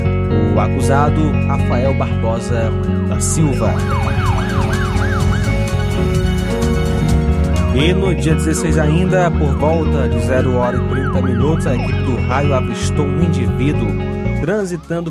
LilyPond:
<<
  \new Staff \with { instrumentName = "Clean electric guitar" } { \clef bass \time 4/4 \key fis \major \tempo 4 = 116 <fis ais cis'>8 ais8 cis'8 ais8 fis8 cis'8 gis16 ais16 cis'8 | fis8 gis8 fis8 gis8 fis8 b16 cis'16 gis8 cis'8 | fis8 gis8 fis8 gis8 fis8 cis'8 gis8 fis8 | fis8 ais8 fis8 ais8 fis8 dis'8 ais8 cis'16 dis'16 |
fis8 ais8 fis8 ais8 fis8 cis'16 dis'16 ais8 dis'8 | fis8 gis8 fis8 gis8 fis8 b16 cis'16 gis8 b16 cis'16 | fis8 gis8 fis8 gis8 fis8 cis'8 gis8 cis'8 | }
  \new Staff \with { instrumentName = "Picked electric bass" } { \clef bass \time 4/4 \key fis \major fis,,8 fis,,8 fis,,8 fis,,8 fis,,8 fis,,8 fis,,8 eis,,8 | fis,,8 r16 fis,,16 fis,,8 fis,8 fis,,8 gis,,8 fis,,8 eis,,8 | fis,,8 r16 fis,,16 fis,,8 fis,8 fis,,8 gis,,8 fis,,8 dis,8~ | dis,8 r16 dis,16 dis,8 dis8 dis,8 eis,8 dis,8 cis,8 |
dis,8 r16 dis,16 dis,8 dis8 dis,8 eis,8 dis,8 eis,,8 | fis,,8 r16 fis,,16 fis,,8 fis,8 fis,,8 gis,,8 fis,,8 eis,,8 | fis,,8 r16 fis,,16 fis,,8 fis,8 fis,,8 gis,,8 fis,,8 ais,,8 | }
>>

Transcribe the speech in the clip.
O acusado, Rafael Barbosa da Silva. E no dia 16 ainda, por volta de 0 hora e 30 minutos, a equipe do raio avistou um indivíduo transitando